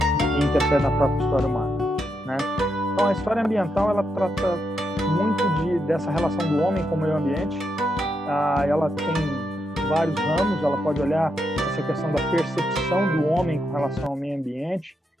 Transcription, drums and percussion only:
0.20 kick medium
0.79 kick medium
1.39 kick medium
1.98 kick medium
2.58 kick medium
3.18 kick medium
3.77 kick medium
4.37 kick medium
4.97 kick medium
5.57 kick medium
6.16 kick medium
6.77 kick medium
7.37 kick medium
7.97 kick medium
8.57 kick medium
9.17 kick medium
9.76 kick medium
10.36 kick medium
10.96 kick medium
11.56 kick medium
12.17 kick medium
12.77 kick medium
13.37 kick medium
13.97 kick medium

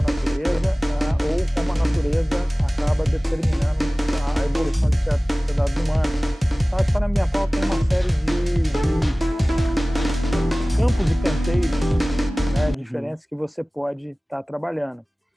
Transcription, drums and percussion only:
0.08 snare loud
0.08 ride medium
0.17 snare soft
0.26 snare loud
0.26 ride medium
0.45 snare loud
0.45 ride medium
0.55 snare soft
0.64 kick medium
0.64 ride medium
0.82 snare loud
0.82 ride medium
1.01 snare loud
1.01 ride medium
1.10 kick medium
1.20 snare loud
1.20 ride medium
1.29 snare soft
1.38 ride medium
1.48 ride soft
1.57 snare loud
1.57 ride medium
1.66 snare soft
1.76 snare soft
1.76 ride medium
1.85 snare loud
1.85 ride medium
1.94 kick loud
1.94 ride medium
2.13 kick medium
2.13 ride medium
2.31 snare loud
2.31 ride medium
2.50 ride medium
2.60 kick medium
2.69 ride medium
2.78 snare medium
2.87 kick medium
2.87 ride medium
3.06 kick medium
3.06 ride medium
3.24 snare soft
3.24 ride medium
3.43 kick loud
3.43 ride medium
3.53 snare soft
3.62 kick medium
3.62 ride medium
3.80 snare loud
3.80 ride medium
3.99 snare loud
3.99 ride medium
4.08 snare medium
4.08 ride medium
4.13 snare medium
4.13 ride medium
4.18 ride medium
4.27 snare soft
4.36 snare loud
4.36 ride medium
4.55 snare loud
4.55 ride medium
4.64 snare soft
4.74 open hi-hat medium
4.83 kick medium
4.92 kick loud
4.92 ride medium
5.11 kick medium
5.11 ride medium
5.30 snare loud
5.30 ride medium
5.48 ride medium
5.58 kick medium
5.67 ride medium
5.76 snare medium
5.85 ride medium
5.95 kick medium
6.04 snare loud
6.04 ride medium
6.14 snare soft
6.23 snare loud
6.23 ride medium
6.41 kick loud
6.41 ride medium
6.51 snare soft
6.60 kick loud
6.60 ride medium
6.79 kick medium
6.79 ride medium
6.88 kick medium
6.88 ride medium
7.16 kick medium
7.16 ride medium
7.34 snare loud
7.34 ride medium
7.53 snare loud
7.53 ride medium
7.62 snare loud
7.62 ride medium
7.72 snare loud
7.72 ride medium
7.81 kick medium
7.90 kick loud
7.90 closed hi-hat medium
7.90 ride medium
8.00 snare soft
8.09 kick medium
8.09 closed hi-hat medium
8.09 ride medium
8.28 snare loud
8.28 closed hi-hat medium
8.28 ride medium
8.46 closed hi-hat medium
8.46 ride medium
8.56 kick medium
8.64 closed hi-hat medium
8.64 ride medium
8.74 snare medium
8.84 kick medium
8.84 closed hi-hat medium
8.84 ride medium
9.02 kick medium
9.02 snare loud
9.02 closed hi-hat medium
9.02 ride medium
9.21 snare soft
9.21 closed hi-hat medium
9.21 ride medium
9.39 kick loud
9.39 closed hi-hat medium
9.39 ride medium
9.49 snare soft
9.58 kick medium
9.58 snare soft
9.58 closed hi-hat medium
9.58 ride medium
9.77 snare loud
9.77 closed hi-hat medium
9.77 ride medium
9.95 snare loud
9.95 snare medium
9.95 closed hi-hat medium
9.95 ride medium
10.00 snare medium
10.00 closed hi-hat medium
10.05 snare medium
10.05 snare loud
10.05 closed hi-hat medium
10.05 ride medium
10.09 snare medium
10.09 ride medium
10.14 closed hi-hat medium
10.14 ride medium
10.23 snare soft
10.33 snare loud
10.33 closed hi-hat medium
10.33 ride medium
10.51 snare loud
10.51 closed hi-hat medium
10.51 ride medium
10.61 snare soft
10.70 closed hi-hat medium
10.70 open hi-hat medium
10.79 kick medium
10.88 kick loud
10.88 closed hi-hat medium
10.88 ride medium
10.98 snare soft
11.07 kick medium
11.07 closed hi-hat medium
11.07 ride medium
11.26 snare loud
11.26 closed hi-hat medium
11.26 ride medium
11.44 closed hi-hat medium
11.44 ride medium
11.54 kick medium
11.62 closed hi-hat medium
11.62 ride medium
11.73 snare medium
11.82 closed hi-hat medium
11.82 ride medium
11.91 kick medium
12.00 snare loud
12.00 closed hi-hat medium
12.00 ride medium
12.10 snare soft
12.19 snare loud
12.19 closed hi-hat medium
12.19 ride medium
12.37 snare loud
12.37 closed hi-hat medium
12.37 ride medium
12.47 snare soft
12.56 kick loud
12.56 snare soft
12.56 closed hi-hat medium
12.56 ride medium

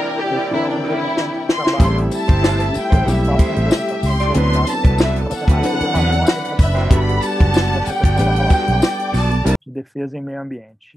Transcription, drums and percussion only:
1.17 snare medium
1.49 snare medium
1.67 snare medium
1.80 kick loud
1.80 closed hi-hat medium
1.80 tambourine soft
1.98 closed hi-hat medium
2.11 closed hi-hat medium
2.11 tambourine soft
2.28 kick medium
2.28 closed hi-hat soft
2.44 snare loud
2.44 tambourine medium
2.60 closed hi-hat medium
2.74 closed hi-hat medium
2.74 tambourine soft
2.92 kick medium
2.92 closed hi-hat medium
3.08 closed hi-hat medium
3.08 tambourine medium
3.24 closed hi-hat soft
3.39 kick medium
3.39 closed hi-hat medium
3.39 tambourine soft
3.56 closed hi-hat medium
3.71 snare loud
3.71 tambourine medium
3.88 closed hi-hat medium
4.03 open hi-hat medium
4.03 tambourine soft
4.20 snare soft
4.20 closed hi-hat soft
4.34 closed hi-hat medium
4.53 closed hi-hat medium
4.67 closed hi-hat medium
4.67 tambourine soft
4.84 kick medium
4.84 closed hi-hat soft
4.98 snare loud
4.98 tambourine medium
5.16 closed hi-hat medium
5.31 closed hi-hat medium
5.31 tambourine soft
5.48 kick medium
5.48 closed hi-hat medium
5.63 closed hi-hat medium
5.63 tambourine soft
5.80 closed hi-hat soft
5.95 closed hi-hat medium
5.95 tambourine soft
6.12 closed hi-hat medium
6.27 snare loud
6.27 tambourine medium
6.45 closed hi-hat medium
6.59 kick medium
6.59 open hi-hat medium
6.59 tambourine soft
6.77 snare soft
6.77 closed hi-hat soft
6.91 kick loud
6.91 closed hi-hat medium
7.09 closed hi-hat medium
7.22 closed hi-hat medium
7.22 tambourine soft
7.40 kick medium
7.40 closed hi-hat soft
7.54 snare loud
7.54 tambourine medium
7.72 closed hi-hat medium
7.86 closed hi-hat medium
7.86 tambourine soft
8.04 kick medium
8.04 closed hi-hat medium
8.17 closed hi-hat medium
8.17 tambourine soft
8.36 closed hi-hat medium
8.50 kick medium
8.50 closed hi-hat medium
8.50 tambourine soft
8.68 closed hi-hat medium
8.82 snare loud
8.82 tambourine medium
8.99 closed hi-hat medium
9.14 snare soft
9.14 open hi-hat medium
9.14 tambourine soft
9.31 closed hi-hat soft
9.46 closed hi-hat loud
9.46 tambourine soft

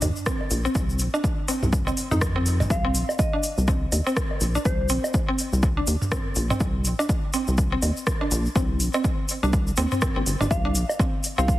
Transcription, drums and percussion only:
0.01 mid tom medium
0.01 open hi-hat medium
0.01 low woodblock medium
0.01 shaker medium
0.16 shaker soft
0.26 kick loud
0.26 cross-stick loud
0.26 shaker medium
0.41 low woodblock medium
0.51 open hi-hat medium
0.51 shaker medium
0.65 shaker soft
0.75 kick loud
0.75 shaker soft
0.90 shaker soft
0.99 open hi-hat medium
0.99 shaker medium
1.14 low woodblock medium
1.14 shaker soft
1.24 kick loud
1.24 shaker soft
1.48 open hi-hat medium
1.48 shaker loud
1.63 mid tom medium
1.63 shaker soft
1.73 kick loud
1.73 shaker medium
1.87 low woodblock medium
1.87 shaker soft
1.97 open hi-hat medium
1.97 shaker medium
2.11 mid tom medium
2.11 shaker soft
2.21 kick loud
2.21 cross-stick loud
2.21 shaker medium
2.46 open hi-hat medium
2.46 shaker medium
2.60 mid tom medium
2.60 low woodblock medium
2.60 shaker soft
2.70 kick loud
2.70 shaker medium
2.95 open hi-hat medium
2.95 shaker loud
3.09 low woodblock medium
3.09 shaker soft
3.19 kick loud
3.19 shaker medium
3.43 open hi-hat medium
3.43 shaker loud
3.58 shaker soft
3.68 kick loud
3.68 shaker medium
3.92 open hi-hat loud
3.92 low woodblock medium
3.92 shaker medium
4.07 shaker soft
4.17 kick loud
4.17 cross-stick loud
4.17 shaker medium
4.31 low woodblock medium
4.41 open hi-hat loud
4.41 shaker medium
4.55 shaker soft
4.65 kick loud
4.65 shaker soft
4.89 open hi-hat loud
4.89 shaker loud
5.04 low woodblock medium
5.04 shaker soft
5.14 kick loud
5.14 shaker medium
5.38 open hi-hat loud
5.38 shaker medium
5.53 shaker soft
5.63 kick loud
5.63 shaker soft
5.87 open hi-hat loud
5.87 shaker loud
6.02 mid tom medium
6.02 shaker soft
6.12 kick loud
6.12 cross-stick loud
6.12 shaker medium
6.35 open hi-hat loud
6.35 shaker medium
6.50 mid tom loud
6.50 low woodblock medium
6.50 shaker soft
6.60 kick loud
6.60 shaker medium
6.85 open hi-hat loud
6.85 shaker loud
6.99 low woodblock medium
6.99 shaker soft
7.09 kick loud
7.09 shaker medium
7.33 open hi-hat loud
7.33 shaker medium
7.47 shaker soft
7.58 kick loud
7.58 shaker medium
7.82 open hi-hat loud
7.82 low woodblock medium
7.82 shaker loud
7.97 shaker soft
8.07 kick loud
8.07 cross-stick loud
8.07 shaker medium
8.21 low woodblock medium
8.31 open hi-hat loud
8.31 shaker loud
8.45 shaker soft
8.56 kick loud
8.56 shaker medium
8.80 open hi-hat loud
8.80 shaker medium
8.93 low woodblock medium
8.93 shaker soft
9.04 kick loud
9.04 shaker medium
9.29 open hi-hat medium
9.29 shaker loud
9.43 shaker soft
9.53 kick loud
9.53 shaker soft
9.67 shaker soft
9.77 open hi-hat loud
9.77 shaker medium
9.91 mid tom medium
9.91 shaker soft
10.02 kick loud
10.02 cross-stick loud
10.02 shaker medium
10.26 open hi-hat loud
10.26 shaker loud
10.41 mid tom medium
10.41 low woodblock medium
10.41 shaker soft
10.51 kick loud
10.51 shaker medium
10.75 open hi-hat loud
10.75 shaker medium
10.89 low woodblock medium
10.89 shaker soft
10.99 kick loud
10.99 shaker medium
11.24 open hi-hat medium
11.24 shaker medium
11.39 shaker soft
11.48 kick loud
11.48 shaker soft

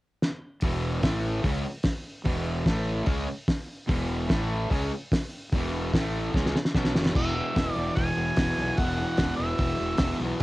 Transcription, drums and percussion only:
0.22 snare medium
0.61 kick loud
0.61 open hi-hat medium
1.03 kick loud
1.03 snare loud
1.03 open hi-hat medium
1.44 kick loud
1.44 open hi-hat medium
1.83 kick loud
1.83 snare loud
1.83 open hi-hat soft
2.25 kick loud
2.25 open hi-hat soft
2.66 kick medium
2.66 snare loud
2.66 open hi-hat soft
3.06 kick loud
3.06 open hi-hat soft
3.48 kick loud
3.48 snare loud
3.48 open hi-hat soft
3.89 kick loud
3.89 open hi-hat soft
4.29 kick loud
4.29 snare loud
4.29 open hi-hat soft
4.71 kick medium
4.71 open hi-hat soft
5.12 kick loud
5.12 snare loud
5.12 open hi-hat medium
5.52 kick loud
5.52 open hi-hat medium
5.94 kick loud
5.94 snare loud
5.94 open hi-hat soft
6.34 kick loud
6.34 snare medium
6.46 snare medium
6.56 snare medium
6.65 snare medium
6.75 kick loud
6.75 snare medium
6.85 snare medium
6.95 snare medium
7.06 snare medium
7.15 kick loud
7.15 crash loud
7.56 kick medium
7.56 snare loud
7.56 open hi-hat soft
7.96 kick loud
7.96 open hi-hat medium
8.36 kick loud
8.36 snare loud
8.36 open hi-hat medium
8.77 kick loud
8.77 open hi-hat medium
9.17 kick medium
9.17 snare medium
9.17 open hi-hat medium
9.58 kick loud
9.58 open hi-hat medium
9.98 kick loud
9.98 snare loud
9.98 open hi-hat soft

